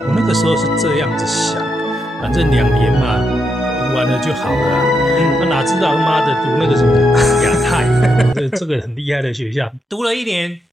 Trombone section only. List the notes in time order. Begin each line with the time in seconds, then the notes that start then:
0.01 E3 C#4
2.22 F#3 B3
4.47 E3 A3
5.55 E3 A3
6.62 E3 B3
7.77 D#3 A3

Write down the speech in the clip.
我那个时候是这样子想，反正两年嘛，读完了就好了啦。嗯那、哪知道他妈的读那个什么亚太，哦这这个很厉害的学校，读了一年。